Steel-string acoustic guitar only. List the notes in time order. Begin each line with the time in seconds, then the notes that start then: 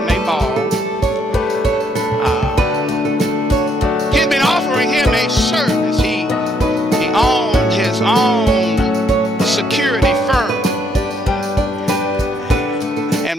0.10 G3 A4
0.42 A3
0.72 A4
1.03 D4
1.34 A3
1.65 A4
1.95 D4
2.26 A4
2.57 D3
2.89 A3
3.20 D4
3.50 F#4
3.81 F#3
4.11 D4
4.42 F#4
4.74 A3
5.05 B2
5.37 A3
5.68 D#4
5.99 F#4
6.30 F#3
6.61 D#4
6.92 F#4
7.23 A3
7.54 A2
7.84 A3
8.15 C#4
8.47 F#4
8.77 F#3
9.09 C#4
9.39 F#4
9.71 A3
10.02 G2
10.33 B3
10.64 D4
10.95 G4
11.26 G3
11.57 D4
11.88 G4
12.20 B3
12.51 D3
12.82 A3
13.13 D4